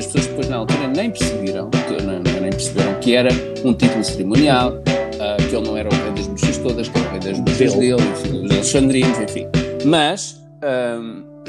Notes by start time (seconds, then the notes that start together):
Already playing: G1
0.15 B1 B3 E4 G4 D5, kick, snare, closed hi-hat
0.42 B1, kick, closed hi-hat
0.68 G4 B4 D5 E5, snare, closed hi-hat
0.95 G#1 E5, closed hi-hat
1.09 B4 D5
1.20 G1 B3 E4 G4 D5, kick, snare, closed hi-hat
1.47 closed hi-hat
1.60 A1
1.72 B3 E4 G4 D5 E5, snare, closed hi-hat
1.99 G1, kick, closed hi-hat
2.25 G2 B3 E4 G4 C5, kick, snare, closed hi-hat
2.33 D5
2.52 B1, kick, closed hi-hat
2.65 snare
2.77 B1 B3 E4 G4 D5 E5, snare, closed hi-hat
3.04 A#1, closed hi-hat
3.29 A1 A3 E4 G4 C5, kick, snare, closed hi-hat
3.38 C#5
3.56 closed hi-hat
3.69 C#2
3.82 A1 A3 E4 G4 C#5 E5, snare, closed hi-hat
4.08 A1, kick, closed hi-hat
4.34 C#2 A3 E4 G4 C5, kick, snare, closed hi-hat
4.42 C#5
4.60 C#2, kick, closed hi-hat
4.85 A3 E4 G4 C5 C#5 E5, snare, closed hi-hat
4.94 C#5
5.12 D#2, closed hi-hat
5.37 D2 A3 D4 G4 D5, kick, snare, closed hi-hat
5.65 closed hi-hat
5.78 E2
5.90 A3 D4 G4 A4 D5 E5, snare, closed hi-hat
6.17 D2, kick, closed hi-hat
6.42 D2 A3 D4 F4 D5, kick, snare, closed hi-hat
6.50 F#4
6.56 F#1
6.69 kick, closed hi-hat
6.82 A1, snare
6.94 D2 F#4 A4 D5, snare, closed hi-hat
7.08 C5 E5
7.20 G#1 D5 F#5, closed hi-hat
7.34 F#5 A5
7.45 G1 B3 E4 G4 D5, kick, snare, closed hi-hat
7.73 closed hi-hat
7.86 B1
7.98 G1 B3 E4 G4 A#4 B4 E5, snare, closed hi-hat
8.06 B4
8.24 G1, kick, closed hi-hat
8.50 B1 A3 E4 G4 D5, kick, snare, closed hi-hat
8.55 B3
8.76 B1, kick, closed hi-hat
9.01 B3 E4 G4 B4 C5 E5, snare, closed hi-hat
9.09 D5
9.28 G1, closed hi-hat
9.53 B3 E4 G4 D5, kick, snare, closed hi-hat
9.80 closed hi-hat